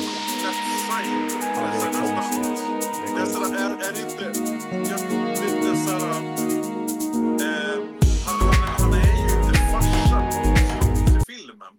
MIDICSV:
0, 0, Header, 1, 10, 480
1, 0, Start_track
1, 0, Tempo, 508475
1, 1812, Time_signature, 4, 2, 24, 8
1, 10605, End_track
2, 0, Start_track
2, 0, Title_t, "Flute"
2, 0, Program_c, 0, 73
2, 0, Note_on_c, 0, 82, 119
2, 1333, Note_on_c, 0, 80, 93
2, 1347, Note_off_c, 0, 82, 0
2, 1807, Note_off_c, 0, 80, 0
2, 1813, Note_on_c, 0, 80, 96
2, 2227, Note_on_c, 0, 83, 67
2, 2241, Note_off_c, 0, 80, 0
2, 2291, Note_on_c, 0, 82, 94
2, 2305, Note_off_c, 0, 83, 0
2, 3491, Note_off_c, 0, 82, 0
2, 7812, Note_on_c, 0, 85, 112
2, 8258, Note_off_c, 0, 85, 0
2, 8295, Note_on_c, 0, 83, 97
2, 8517, Note_off_c, 0, 83, 0
2, 8530, Note_on_c, 0, 82, 105
2, 8977, Note_off_c, 0, 82, 0
2, 9014, Note_on_c, 0, 80, 89
2, 9236, Note_off_c, 0, 80, 0
2, 9253, Note_on_c, 0, 80, 97
2, 10605, Note_off_c, 0, 80, 0
2, 10605, End_track
3, 0, Start_track
3, 0, Title_t, "Analog polysynth"
3, 0, Program_c, 1, 90
3, 257, Note_on_c, 1, 68, 69
3, 257, Note_on_c, 1, 73, 85
3, 258, Note_on_c, 1, 59, 78
3, 258, Note_on_c, 1, 63, 72
3, 465, Note_off_c, 1, 59, 0
3, 465, Note_off_c, 1, 63, 0
3, 465, Note_off_c, 1, 68, 0
3, 465, Note_off_c, 1, 73, 0
3, 611, Note_on_c, 1, 59, 69
3, 611, Note_on_c, 1, 63, 65
3, 611, Note_on_c, 1, 68, 66
3, 611, Note_on_c, 1, 70, 78
3, 747, Note_off_c, 1, 59, 0
3, 747, Note_off_c, 1, 63, 0
3, 747, Note_off_c, 1, 68, 0
3, 747, Note_off_c, 1, 70, 0
3, 975, Note_on_c, 1, 70, 97
3, 976, Note_on_c, 1, 59, 85
3, 976, Note_on_c, 1, 63, 82
3, 977, Note_on_c, 1, 68, 77
3, 1426, Note_off_c, 1, 59, 0
3, 1426, Note_off_c, 1, 63, 0
3, 1426, Note_off_c, 1, 70, 0
3, 1427, Note_off_c, 1, 68, 0
3, 1456, Note_on_c, 1, 59, 96
3, 1456, Note_on_c, 1, 68, 80
3, 1457, Note_on_c, 1, 63, 82
3, 1457, Note_on_c, 1, 70, 100
3, 1582, Note_off_c, 1, 68, 0
3, 1583, Note_off_c, 1, 59, 0
3, 1583, Note_off_c, 1, 63, 0
3, 1583, Note_off_c, 1, 70, 0
3, 1809, Note_on_c, 1, 59, 71
3, 1810, Note_on_c, 1, 63, 68
3, 1810, Note_on_c, 1, 68, 72
3, 1810, Note_on_c, 1, 70, 85
3, 1946, Note_off_c, 1, 59, 0
3, 1947, Note_off_c, 1, 63, 0
3, 1947, Note_off_c, 1, 68, 0
3, 1947, Note_off_c, 1, 70, 0
3, 2176, Note_on_c, 1, 59, 77
3, 2176, Note_on_c, 1, 63, 76
3, 2176, Note_on_c, 1, 68, 72
3, 2176, Note_on_c, 1, 73, 85
3, 2384, Note_off_c, 1, 59, 0
3, 2384, Note_off_c, 1, 63, 0
3, 2384, Note_off_c, 1, 73, 0
3, 2385, Note_off_c, 1, 68, 0
3, 2530, Note_on_c, 1, 59, 72
3, 2530, Note_on_c, 1, 63, 65
3, 2530, Note_on_c, 1, 70, 74
3, 2531, Note_on_c, 1, 68, 66
3, 2667, Note_off_c, 1, 59, 0
3, 2667, Note_off_c, 1, 63, 0
3, 2667, Note_off_c, 1, 68, 0
3, 2667, Note_off_c, 1, 70, 0
3, 2896, Note_on_c, 1, 59, 84
3, 2896, Note_on_c, 1, 70, 96
3, 2897, Note_on_c, 1, 63, 80
3, 2897, Note_on_c, 1, 68, 80
3, 3347, Note_off_c, 1, 59, 0
3, 3347, Note_off_c, 1, 63, 0
3, 3347, Note_off_c, 1, 68, 0
3, 3347, Note_off_c, 1, 70, 0
3, 3377, Note_on_c, 1, 59, 93
3, 3377, Note_on_c, 1, 63, 85
3, 3377, Note_on_c, 1, 68, 83
3, 3377, Note_on_c, 1, 70, 99
3, 3503, Note_off_c, 1, 59, 0
3, 3503, Note_off_c, 1, 63, 0
3, 3503, Note_off_c, 1, 68, 0
3, 3503, Note_off_c, 1, 70, 0
3, 3731, Note_on_c, 1, 63, 66
3, 3731, Note_on_c, 1, 66, 73
3, 3731, Note_on_c, 1, 70, 86
3, 3732, Note_on_c, 1, 58, 76
3, 3867, Note_off_c, 1, 58, 0
3, 3867, Note_off_c, 1, 63, 0
3, 3867, Note_off_c, 1, 66, 0
3, 3867, Note_off_c, 1, 70, 0
3, 4097, Note_on_c, 1, 58, 84
3, 4097, Note_on_c, 1, 63, 72
3, 4097, Note_on_c, 1, 66, 70
3, 4097, Note_on_c, 1, 75, 86
3, 4305, Note_off_c, 1, 58, 0
3, 4305, Note_off_c, 1, 63, 0
3, 4305, Note_off_c, 1, 66, 0
3, 4305, Note_off_c, 1, 75, 0
3, 4451, Note_on_c, 1, 58, 70
3, 4451, Note_on_c, 1, 63, 65
3, 4451, Note_on_c, 1, 66, 62
3, 4451, Note_on_c, 1, 70, 75
3, 4587, Note_off_c, 1, 58, 0
3, 4587, Note_off_c, 1, 63, 0
3, 4587, Note_off_c, 1, 66, 0
3, 4587, Note_off_c, 1, 70, 0
3, 4816, Note_on_c, 1, 70, 97
3, 4817, Note_on_c, 1, 63, 82
3, 4817, Note_on_c, 1, 66, 77
3, 4818, Note_on_c, 1, 58, 91
3, 5267, Note_off_c, 1, 58, 0
3, 5267, Note_off_c, 1, 63, 0
3, 5267, Note_off_c, 1, 66, 0
3, 5267, Note_off_c, 1, 70, 0
3, 5297, Note_on_c, 1, 63, 85
3, 5298, Note_on_c, 1, 58, 94
3, 5298, Note_on_c, 1, 66, 81
3, 5298, Note_on_c, 1, 70, 101
3, 5423, Note_off_c, 1, 58, 0
3, 5423, Note_off_c, 1, 63, 0
3, 5423, Note_off_c, 1, 66, 0
3, 5423, Note_off_c, 1, 70, 0
3, 5650, Note_on_c, 1, 66, 69
3, 5650, Note_on_c, 1, 70, 82
3, 5651, Note_on_c, 1, 58, 80
3, 5651, Note_on_c, 1, 63, 72
3, 5787, Note_off_c, 1, 58, 0
3, 5787, Note_off_c, 1, 63, 0
3, 5787, Note_off_c, 1, 66, 0
3, 5787, Note_off_c, 1, 70, 0
3, 6016, Note_on_c, 1, 58, 78
3, 6016, Note_on_c, 1, 63, 73
3, 6016, Note_on_c, 1, 66, 73
3, 6017, Note_on_c, 1, 75, 88
3, 6224, Note_off_c, 1, 58, 0
3, 6224, Note_off_c, 1, 63, 0
3, 6225, Note_off_c, 1, 66, 0
3, 6225, Note_off_c, 1, 75, 0
3, 6371, Note_on_c, 1, 66, 66
3, 6372, Note_on_c, 1, 58, 68
3, 6372, Note_on_c, 1, 63, 66
3, 6372, Note_on_c, 1, 70, 84
3, 6507, Note_off_c, 1, 66, 0
3, 6508, Note_off_c, 1, 58, 0
3, 6508, Note_off_c, 1, 63, 0
3, 6508, Note_off_c, 1, 70, 0
3, 6736, Note_on_c, 1, 58, 87
3, 6736, Note_on_c, 1, 63, 82
3, 6736, Note_on_c, 1, 70, 100
3, 6737, Note_on_c, 1, 66, 80
3, 7091, Note_off_c, 1, 58, 0
3, 7091, Note_off_c, 1, 63, 0
3, 7091, Note_off_c, 1, 66, 0
3, 7091, Note_off_c, 1, 70, 0
3, 7570, Note_on_c, 1, 59, 78
3, 7571, Note_on_c, 1, 63, 73
3, 7571, Note_on_c, 1, 68, 72
3, 7571, Note_on_c, 1, 70, 84
3, 7707, Note_off_c, 1, 59, 0
3, 7707, Note_off_c, 1, 63, 0
3, 7707, Note_off_c, 1, 68, 0
3, 7707, Note_off_c, 1, 70, 0
3, 7936, Note_on_c, 1, 73, 87
3, 7937, Note_on_c, 1, 59, 83
3, 7937, Note_on_c, 1, 68, 78
3, 7938, Note_on_c, 1, 63, 73
3, 8145, Note_off_c, 1, 59, 0
3, 8145, Note_off_c, 1, 63, 0
3, 8145, Note_off_c, 1, 68, 0
3, 8145, Note_off_c, 1, 73, 0
3, 8291, Note_on_c, 1, 63, 69
3, 8291, Note_on_c, 1, 68, 66
3, 8291, Note_on_c, 1, 70, 84
3, 8292, Note_on_c, 1, 59, 72
3, 8427, Note_off_c, 1, 63, 0
3, 8427, Note_off_c, 1, 68, 0
3, 8427, Note_off_c, 1, 70, 0
3, 8428, Note_off_c, 1, 59, 0
3, 8657, Note_on_c, 1, 59, 89
3, 8657, Note_on_c, 1, 63, 87
3, 8657, Note_on_c, 1, 68, 84
3, 8657, Note_on_c, 1, 70, 99
3, 9107, Note_off_c, 1, 59, 0
3, 9107, Note_off_c, 1, 63, 0
3, 9107, Note_off_c, 1, 68, 0
3, 9107, Note_off_c, 1, 70, 0
3, 9137, Note_on_c, 1, 59, 97
3, 9137, Note_on_c, 1, 63, 88
3, 9137, Note_on_c, 1, 68, 93
3, 9137, Note_on_c, 1, 70, 110
3, 9263, Note_off_c, 1, 59, 0
3, 9263, Note_off_c, 1, 63, 0
3, 9263, Note_off_c, 1, 68, 0
3, 9263, Note_off_c, 1, 70, 0
3, 9490, Note_on_c, 1, 59, 79
3, 9490, Note_on_c, 1, 63, 70
3, 9491, Note_on_c, 1, 68, 70
3, 9491, Note_on_c, 1, 70, 86
3, 9627, Note_off_c, 1, 59, 0
3, 9627, Note_off_c, 1, 63, 0
3, 9627, Note_off_c, 1, 68, 0
3, 9627, Note_off_c, 1, 70, 0
3, 9856, Note_on_c, 1, 59, 84
3, 9856, Note_on_c, 1, 63, 73
3, 9856, Note_on_c, 1, 68, 77
3, 9856, Note_on_c, 1, 73, 94
3, 10064, Note_off_c, 1, 63, 0
3, 10064, Note_off_c, 1, 68, 0
3, 10064, Note_off_c, 1, 73, 0
3, 10065, Note_off_c, 1, 59, 0
3, 10211, Note_on_c, 1, 59, 77
3, 10211, Note_on_c, 1, 70, 85
3, 10212, Note_on_c, 1, 63, 67
3, 10212, Note_on_c, 1, 68, 68
3, 10347, Note_off_c, 1, 59, 0
3, 10347, Note_off_c, 1, 70, 0
3, 10348, Note_off_c, 1, 63, 0
3, 10348, Note_off_c, 1, 68, 0
3, 10576, Note_on_c, 1, 68, 84
3, 10605, Note_off_c, 1, 68, 0
3, 10605, End_track
4, 0, Start_track
4, 0, Title_t, "Handpan"
4, 0, Program_c, 2, 114
4, 3972, Note_on_c, 2, 56, 69
4, 4091, Note_off_c, 2, 56, 0
4, 4452, Note_on_c, 2, 54, 91
4, 4565, Note_off_c, 2, 54, 0
4, 4577, Note_on_c, 2, 56, 71
4, 4639, Note_off_c, 2, 56, 0
4, 4817, Note_on_c, 2, 68, 73
4, 4879, Note_off_c, 2, 68, 0
4, 5057, Note_on_c, 2, 56, 72
4, 5166, Note_off_c, 2, 56, 0
4, 5172, Note_on_c, 2, 63, 97
4, 5285, Note_off_c, 2, 63, 0
4, 5296, Note_on_c, 2, 63, 97
4, 5400, Note_off_c, 2, 63, 0
4, 5411, Note_on_c, 2, 51, 102
4, 5525, Note_off_c, 2, 51, 0
4, 5537, Note_on_c, 2, 63, 74
4, 5640, Note_off_c, 2, 63, 0
4, 5652, Note_on_c, 2, 66, 78
4, 5720, Note_off_c, 2, 66, 0
4, 6018, Note_on_c, 2, 58, 75
4, 6079, Note_off_c, 2, 58, 0
4, 6131, Note_on_c, 2, 63, 90
4, 6245, Note_off_c, 2, 63, 0
4, 6257, Note_on_c, 2, 56, 68
4, 6319, Note_off_c, 2, 56, 0
4, 6496, Note_on_c, 2, 63, 71
4, 6600, Note_off_c, 2, 63, 0
4, 6610, Note_on_c, 2, 63, 96
4, 6730, Note_off_c, 2, 63, 0
4, 6736, Note_on_c, 2, 58, 76
4, 6840, Note_off_c, 2, 58, 0
4, 6851, Note_on_c, 2, 58, 77
4, 6919, Note_off_c, 2, 58, 0
4, 7810, Note_on_c, 2, 56, 72
4, 7930, Note_off_c, 2, 56, 0
4, 8289, Note_on_c, 2, 54, 103
4, 8403, Note_off_c, 2, 54, 0
4, 8416, Note_on_c, 2, 56, 72
4, 8478, Note_off_c, 2, 56, 0
4, 8656, Note_on_c, 2, 68, 82
4, 8719, Note_off_c, 2, 68, 0
4, 8898, Note_on_c, 2, 56, 76
4, 9006, Note_off_c, 2, 56, 0
4, 9011, Note_on_c, 2, 63, 101
4, 9124, Note_off_c, 2, 63, 0
4, 9136, Note_on_c, 2, 63, 103
4, 9240, Note_off_c, 2, 63, 0
4, 9251, Note_on_c, 2, 51, 106
4, 9364, Note_off_c, 2, 51, 0
4, 9377, Note_on_c, 2, 63, 77
4, 9480, Note_off_c, 2, 63, 0
4, 9491, Note_on_c, 2, 66, 84
4, 9559, Note_off_c, 2, 66, 0
4, 9858, Note_on_c, 2, 59, 73
4, 9920, Note_off_c, 2, 59, 0
4, 9972, Note_on_c, 2, 63, 99
4, 10085, Note_off_c, 2, 63, 0
4, 10099, Note_on_c, 2, 56, 73
4, 10160, Note_off_c, 2, 56, 0
4, 10337, Note_on_c, 2, 63, 80
4, 10440, Note_off_c, 2, 63, 0
4, 10451, Note_on_c, 2, 63, 98
4, 10571, Note_off_c, 2, 63, 0
4, 10605, End_track
5, 0, Start_track
5, 0, Title_t, "String section"
5, 0, Program_c, 3, 48
5, 0, Note_on_c, 3, 56, 74
5, 0, Note_on_c, 3, 59, 84
5, 0, Note_on_c, 3, 63, 68
5, 0, Note_on_c, 3, 70, 69
5, 3693, Note_off_c, 3, 56, 0
5, 3693, Note_off_c, 3, 59, 0
5, 3693, Note_off_c, 3, 63, 0
5, 3693, Note_off_c, 3, 70, 0
5, 3731, Note_on_c, 3, 77, 68
5, 3732, Note_on_c, 3, 51, 75
5, 3732, Note_on_c, 3, 66, 82
5, 3733, Note_on_c, 3, 58, 66
5, 7058, Note_off_c, 3, 51, 0
5, 7058, Note_off_c, 3, 66, 0
5, 7058, Note_off_c, 3, 77, 0
5, 7059, Note_off_c, 3, 58, 0
5, 7569, Note_on_c, 3, 56, 79
5, 7569, Note_on_c, 3, 59, 82
5, 7570, Note_on_c, 3, 63, 71
5, 7570, Note_on_c, 3, 70, 73
5, 10605, Note_off_c, 3, 56, 0
5, 10605, Note_off_c, 3, 59, 0
5, 10605, Note_off_c, 3, 63, 0
5, 10605, Note_off_c, 3, 70, 0
5, 10605, End_track
6, 0, Start_track
6, 0, Title_t, "Sub bass"
6, 0, Program_c, 4, 38
6, 7571, Note_on_c, 4, 32, 98
6, 7653, Note_off_c, 4, 32, 0
6, 7937, Note_on_c, 4, 32, 110
6, 8227, Note_off_c, 4, 32, 0
6, 8292, Note_on_c, 4, 32, 83
6, 8587, Note_off_c, 4, 32, 0
6, 8656, Note_on_c, 4, 32, 85
6, 9005, Note_off_c, 4, 32, 0
6, 9011, Note_on_c, 4, 27, 100
6, 9427, Note_off_c, 4, 27, 0
6, 9491, Note_on_c, 4, 32, 102
6, 9573, Note_off_c, 4, 32, 0
6, 9857, Note_on_c, 4, 32, 102
6, 10147, Note_off_c, 4, 32, 0
6, 10211, Note_on_c, 4, 32, 81
6, 10506, Note_off_c, 4, 32, 0
6, 10605, End_track
7, 0, Start_track
7, 0, Title_t, "Downlifter"
7, 0, Program_c, 5, 103
7, 0, Note_on_c, 5, 60, 66
7, 3732, Note_off_c, 5, 60, 0
7, 10605, End_track
8, 0, Start_track
8, 0, Title_t, "Swell"
8, 0, Program_c, 6, 103
8, 6611, Note_on_c, 6, 60, 71
8, 7572, Note_off_c, 6, 60, 0
8, 10605, End_track
9, 0, Start_track
9, 0, Title_t, "Djembe"
9, 7569, Note_on_c, 9, 63, 65
9, 7663, Note_off_c, 9, 63, 0
9, 7939, Note_on_c, 9, 63, 98
9, 8033, Note_off_c, 9, 63, 0
9, 8186, Note_on_c, 9, 62, 81
9, 8280, Note_off_c, 9, 62, 0
9, 8421, Note_on_c, 9, 63, 65
9, 8515, Note_off_c, 9, 63, 0
9, 8529, Note_on_c, 9, 64, 106
9, 8624, Note_off_c, 9, 64, 0
9, 8768, Note_on_c, 9, 63, 99
9, 8863, Note_off_c, 9, 63, 0
9, 9257, Note_on_c, 9, 63, 61
9, 9351, Note_off_c, 9, 63, 0
9, 9376, Note_on_c, 9, 62, 93
9, 9471, Note_off_c, 9, 62, 0
9, 9622, Note_on_c, 9, 63, 87
9, 9717, Note_off_c, 9, 63, 0
9, 10096, Note_on_c, 9, 62, 90
9, 10102, Note_on_c, 9, 63, 70
9, 10190, Note_off_c, 9, 62, 0
9, 10196, Note_off_c, 9, 63, 0
9, 10208, Note_on_c, 9, 64, 100
9, 10303, Note_off_c, 9, 64, 0
9, 10455, Note_on_c, 9, 63, 93
9, 10550, Note_off_c, 9, 63, 0
9, 10605, End_track
10, 0, Start_track
10, 0, Title_t, "Drums"
10, 16, Note_on_c, 9, 82, 35
10, 110, Note_off_c, 9, 82, 0
10, 262, Note_on_c, 9, 82, 70
10, 357, Note_off_c, 9, 82, 0
10, 365, Note_on_c, 9, 82, 59
10, 459, Note_off_c, 9, 82, 0
10, 498, Note_on_c, 9, 82, 42
10, 592, Note_off_c, 9, 82, 0
10, 735, Note_on_c, 9, 82, 75
10, 829, Note_off_c, 9, 82, 0
10, 852, Note_on_c, 9, 82, 58
10, 947, Note_off_c, 9, 82, 0
10, 981, Note_on_c, 9, 82, 36
10, 1075, Note_off_c, 9, 82, 0
10, 1219, Note_on_c, 9, 82, 65
10, 1313, Note_off_c, 9, 82, 0
10, 1332, Note_on_c, 9, 82, 65
10, 1426, Note_off_c, 9, 82, 0
10, 1455, Note_on_c, 9, 82, 35
10, 1550, Note_off_c, 9, 82, 0
10, 1696, Note_on_c, 9, 82, 72
10, 1791, Note_off_c, 9, 82, 0
10, 1818, Note_on_c, 9, 82, 59
10, 1913, Note_off_c, 9, 82, 0
10, 1944, Note_on_c, 9, 82, 40
10, 2038, Note_off_c, 9, 82, 0
10, 2188, Note_on_c, 9, 82, 70
10, 2282, Note_off_c, 9, 82, 0
10, 2296, Note_on_c, 9, 82, 64
10, 2390, Note_off_c, 9, 82, 0
10, 2419, Note_on_c, 9, 82, 41
10, 2513, Note_off_c, 9, 82, 0
10, 2657, Note_on_c, 9, 82, 83
10, 2751, Note_off_c, 9, 82, 0
10, 2771, Note_on_c, 9, 82, 63
10, 2866, Note_off_c, 9, 82, 0
10, 2893, Note_on_c, 9, 82, 38
10, 2988, Note_off_c, 9, 82, 0
10, 3136, Note_on_c, 9, 82, 69
10, 3230, Note_off_c, 9, 82, 0
10, 3246, Note_on_c, 9, 82, 63
10, 3341, Note_off_c, 9, 82, 0
10, 3376, Note_on_c, 9, 82, 36
10, 3470, Note_off_c, 9, 82, 0
10, 3617, Note_on_c, 9, 82, 71
10, 3712, Note_off_c, 9, 82, 0
10, 3730, Note_on_c, 9, 82, 73
10, 3825, Note_off_c, 9, 82, 0
10, 3860, Note_on_c, 9, 82, 41
10, 3955, Note_off_c, 9, 82, 0
10, 4098, Note_on_c, 9, 82, 81
10, 4192, Note_off_c, 9, 82, 0
10, 4207, Note_on_c, 9, 82, 61
10, 4302, Note_off_c, 9, 82, 0
10, 4341, Note_on_c, 9, 82, 38
10, 4435, Note_off_c, 9, 82, 0
10, 4575, Note_on_c, 9, 82, 72
10, 4669, Note_off_c, 9, 82, 0
10, 4693, Note_on_c, 9, 82, 67
10, 4787, Note_off_c, 9, 82, 0
10, 4814, Note_on_c, 9, 82, 36
10, 4909, Note_off_c, 9, 82, 0
10, 5054, Note_on_c, 9, 82, 81
10, 5148, Note_off_c, 9, 82, 0
10, 5172, Note_on_c, 9, 82, 59
10, 5266, Note_off_c, 9, 82, 0
10, 5304, Note_on_c, 9, 82, 38
10, 5398, Note_off_c, 9, 82, 0
10, 5540, Note_on_c, 9, 82, 76
10, 5634, Note_off_c, 9, 82, 0
10, 5658, Note_on_c, 9, 82, 59
10, 5752, Note_off_c, 9, 82, 0
10, 5783, Note_on_c, 9, 82, 37
10, 5877, Note_off_c, 9, 82, 0
10, 6012, Note_on_c, 9, 82, 71
10, 6106, Note_off_c, 9, 82, 0
10, 6131, Note_on_c, 9, 82, 64
10, 6226, Note_off_c, 9, 82, 0
10, 6259, Note_on_c, 9, 82, 42
10, 6354, Note_off_c, 9, 82, 0
10, 6496, Note_on_c, 9, 82, 76
10, 6591, Note_off_c, 9, 82, 0
10, 6610, Note_on_c, 9, 82, 62
10, 6704, Note_off_c, 9, 82, 0
10, 6731, Note_on_c, 9, 82, 37
10, 6825, Note_off_c, 9, 82, 0
10, 6973, Note_on_c, 9, 82, 80
10, 7067, Note_off_c, 9, 82, 0
10, 7568, Note_on_c, 9, 82, 49
10, 7570, Note_on_c, 9, 49, 98
10, 7571, Note_on_c, 9, 36, 120
10, 7663, Note_off_c, 9, 82, 0
10, 7665, Note_off_c, 9, 49, 0
10, 7666, Note_off_c, 9, 36, 0
10, 7813, Note_on_c, 9, 82, 81
10, 7908, Note_off_c, 9, 82, 0
10, 7932, Note_on_c, 9, 82, 38
10, 8026, Note_off_c, 9, 82, 0
10, 8047, Note_on_c, 9, 82, 48
10, 8050, Note_on_c, 9, 39, 103
10, 8051, Note_on_c, 9, 36, 117
10, 8141, Note_off_c, 9, 82, 0
10, 8144, Note_off_c, 9, 39, 0
10, 8146, Note_off_c, 9, 36, 0
10, 8290, Note_on_c, 9, 45, 90
10, 8292, Note_on_c, 9, 82, 95
10, 8384, Note_off_c, 9, 45, 0
10, 8386, Note_off_c, 9, 82, 0
10, 8418, Note_on_c, 9, 82, 40
10, 8512, Note_off_c, 9, 82, 0
10, 8528, Note_on_c, 9, 82, 52
10, 8531, Note_on_c, 9, 36, 127
10, 8623, Note_off_c, 9, 82, 0
10, 8626, Note_off_c, 9, 36, 0
10, 8658, Note_on_c, 9, 82, 38
10, 8752, Note_off_c, 9, 82, 0
10, 8766, Note_on_c, 9, 82, 98
10, 8860, Note_off_c, 9, 82, 0
10, 8897, Note_on_c, 9, 82, 37
10, 8991, Note_off_c, 9, 82, 0
10, 9010, Note_on_c, 9, 39, 105
10, 9011, Note_on_c, 9, 36, 122
10, 9011, Note_on_c, 9, 82, 58
10, 9105, Note_off_c, 9, 36, 0
10, 9105, Note_off_c, 9, 39, 0
10, 9105, Note_off_c, 9, 82, 0
10, 9141, Note_on_c, 9, 82, 37
10, 9235, Note_off_c, 9, 82, 0
10, 9251, Note_on_c, 9, 45, 80
10, 9264, Note_on_c, 9, 82, 98
10, 9345, Note_off_c, 9, 45, 0
10, 9358, Note_off_c, 9, 82, 0
10, 9379, Note_on_c, 9, 82, 37
10, 9474, Note_off_c, 9, 82, 0
10, 9491, Note_on_c, 9, 36, 118
10, 9496, Note_on_c, 9, 82, 52
10, 9585, Note_off_c, 9, 36, 0
10, 9590, Note_off_c, 9, 82, 0
10, 9735, Note_on_c, 9, 82, 88
10, 9829, Note_off_c, 9, 82, 0
10, 9853, Note_on_c, 9, 82, 41
10, 9947, Note_off_c, 9, 82, 0
10, 9971, Note_on_c, 9, 36, 125
10, 9971, Note_on_c, 9, 39, 108
10, 9974, Note_on_c, 9, 82, 59
10, 10066, Note_off_c, 9, 36, 0
10, 10066, Note_off_c, 9, 39, 0
10, 10069, Note_off_c, 9, 82, 0
10, 10210, Note_on_c, 9, 82, 101
10, 10211, Note_on_c, 9, 36, 64
10, 10212, Note_on_c, 9, 45, 89
10, 10304, Note_off_c, 9, 82, 0
10, 10306, Note_off_c, 9, 36, 0
10, 10306, Note_off_c, 9, 45, 0
10, 10338, Note_on_c, 9, 82, 45
10, 10432, Note_off_c, 9, 82, 0
10, 10451, Note_on_c, 9, 82, 58
10, 10452, Note_on_c, 9, 36, 124
10, 10546, Note_off_c, 9, 36, 0
10, 10546, Note_off_c, 9, 82, 0
10, 10571, Note_on_c, 9, 82, 41
10, 10605, Note_off_c, 9, 82, 0
10, 10605, End_track
0, 0, End_of_file